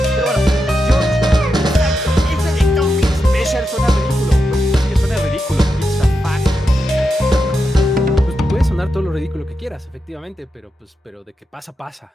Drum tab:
CC |----------------|x---------------|----------------|--------------x-|
RD |x---x-----------|----x---x---x---|x---x---x---x---|x---x---x---x---|
HH |p-o-p-o---------|--o-p-o-p-o-p-o-|p-o-p-o-p-o-p-o-|p-o-p-o-p-o-p---|
SD |----o---oo-oo-oo|----o-------o---|----o-------o---|----o-------o---|
T1 |----------------|----------------|----------------|----------------|
T2 |----------------|----------------|----------------|----------------|
FT |----------------|----------------|----------------|----------------|
BD |----o---o---o---|o---o---o---o-o-|----o---o---o-o-|----o---o---o-o-|

CC |----------------|----------------|----------------|
RD |x---x-----------|----------------|----------------|
HH |p-o-p-o---------|----------------|----------------|
SD |----o---o-------|----------------|----------------|
T1 |----------oo----|----------------|----------------|
T2 |------------o---|----------------|----------------|
FT |--------------oo|----------------|----------------|
BD |----o---o---o---|o---------------|----------------|